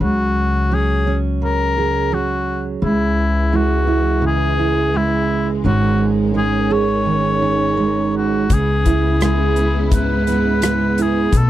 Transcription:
Already playing: F#3
0.00 C#2 C#3 F#4
0.71 F#3 C#4 G#4
1.07 C#4
1.42 C#3 A#4
1.78 G#4
2.12 F#3 F#4
2.82 C#2 C#3 E3 G#3 E4
3.53 G#3 E4 F#4
3.87 E4
4.22 C#3
4.26 G#4
4.59 E4
4.94 G#3 E4
5.64 G#1 G#2 D#3 G#3 C#4 D#4 F#4
6.34 G#3 D#4 G#4
6.70 G#4 C#5
7.06 D#3
7.42 D#4
7.77 G#3
8.17 F#4
8.49 C#2 C#3 G#3 B3 E4, kick, closed hi-hat
8.53 G#4
8.85 E4, kick, closed hi-hat
9.21 G#3 G#4, cross-stick, closed hi-hat
9.56 closed hi-hat
9.91 G#2 B4, kick, closed hi-hat
10.27 B3, closed hi-hat
10.62 G#3, cross-stick, closed hi-hat
10.98 E4, closed hi-hat
11.02 G#4
11.32 B1 B2 A3 D#4, kick, closed hi-hat
11.37 A4

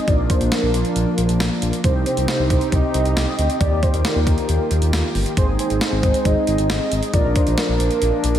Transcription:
0.08 A#1 F3 A#3 D4 F4 D5, kick, closed hi-hat
0.19 A#1
0.30 C5, kick, closed hi-hat
0.41 A#1, closed hi-hat
0.52 A#4, snare, closed hi-hat
0.63 A#1
0.74 A#1, closed hi-hat
0.85 closed hi-hat
0.96 A#1, closed hi-hat
1.18 A#1, closed hi-hat
1.29 A#1, closed hi-hat
1.40 A#1, snare, closed hi-hat
1.62 A#1, closed hi-hat
1.73 closed hi-hat
1.84 C2 C3 C4 D#4 G4 C5, kick, closed hi-hat
1.95 C2
2.06 C5, closed hi-hat
2.17 C2, closed hi-hat
2.28 snare, closed hi-hat
2.39 C2
2.50 C2, kick, closed hi-hat
2.61 closed hi-hat
2.72 C2 D#5, kick, closed hi-hat
2.94 C2, closed hi-hat
3.05 C2, closed hi-hat
3.17 C2, snare, closed hi-hat
3.39 D2, closed hi-hat
3.50 closed hi-hat
3.60 D#2 D#3 A#3 D#4 F4 G4 D5, kick, closed hi-hat
3.72 D#2
3.82 C5, kick, closed hi-hat
3.94 D#2, closed hi-hat
4.05 A#4, snare, closed hi-hat
4.16 D#2
4.27 D#2, kick, closed hi-hat
4.38 closed hi-hat
4.49 D#2, closed hi-hat
4.71 D#2, closed hi-hat
4.82 D#2, closed hi-hat
4.93 D#2, snare, closed hi-hat
5.15 G1, open hi-hat
5.26 closed hi-hat
5.37 G#1 G#3 C4 D#4 G#4 C5, kick, closed hi-hat
5.48 G#1
5.59 C5, closed hi-hat
5.70 G#1, closed hi-hat
5.81 snare, closed hi-hat
5.92 G#1
6.03 G#1, kick, closed hi-hat
6.14 closed hi-hat
6.25 G#1 D#5, kick, closed hi-hat
6.47 G#1, closed hi-hat
6.58 G#1, closed hi-hat
6.70 G#1, snare, closed hi-hat
6.92 G#1, closed hi-hat
7.03 closed hi-hat
7.14 A#1 F3 A#3 D4 F4 A#4 D5, kick, closed hi-hat
7.25 A#1
7.36 C5, kick, closed hi-hat
7.47 A#1, closed hi-hat
7.58 A#4, snare, closed hi-hat
7.69 A#1
7.80 A#1, closed hi-hat
7.91 closed hi-hat
8.02 A#1, closed hi-hat
8.24 A#1, closed hi-hat
8.35 A#1, closed hi-hat

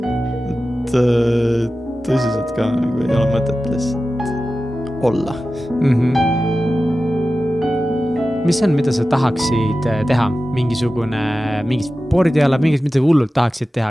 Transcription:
0.03 B1 F#5
0.32 A#4
0.57 B3
0.84 A#4
1.09 G#4
1.35 A#4
1.61 D#4
1.86 C#4
2.08 D#4 D#5 F#5 B5
2.16 D#6 A#6
2.33 A#4
2.60 B3
2.83 F#3
3.08 C#2 C#5
3.36 G#4
3.65 B3
3.94 G#4
4.20 F#4 G#5
4.47 G#4
4.72 E4
4.96 D#4
5.21 E4
5.45 G#4
5.70 B3
5.93 E3
6.15 A1 G5
6.43 A4
6.66 B3
6.89 A4
7.14 G4
7.40 A4
7.62 C#4 F#5
7.90 B3
8.16 C#4 E5
8.47 A4
8.77 B3
9.11 E3
9.39 G1 B5
9.70 F#4
10.01 B3
10.28 F#4
10.55 E4
10.83 F#4
11.12 D4
11.42 C#4
11.70 D4
11.97 F#4
12.23 B3
12.54 G3

